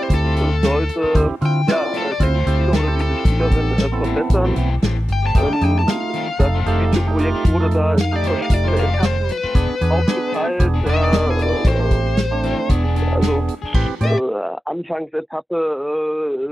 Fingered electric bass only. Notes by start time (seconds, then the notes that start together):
0.10 D2
1.04 muted fingered electric bass stroke
1.15 D2
1.30 muted fingered electric bass stroke
1.42 D3
2.20 D2
2.47 D2
3.25 A1
4.30 A1
4.56 B1
4.82 A1
5.09 G1
5.35 F1
5.61 F2
6.40 F1
6.66 F1
7.45 F2
8.50 F1
9.44 muted fingered electric bass stroke
9.55 E1
9.70 muted fingered electric bass stroke
9.81 E2
10.60 E1
10.86 E1
11.65 A1
12.69 E1
13.63 muted fingered electric bass stroke
13.74 A1
13.90 muted fingered electric bass stroke
14.01 A2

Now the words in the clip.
und sollte ja äh, den Spieler oder diese Spielerin äh, verbessern. Ähm, das Videoprojekt wurde da in verschiedene Etappen aufgeteilt. Also Anfangsetappe,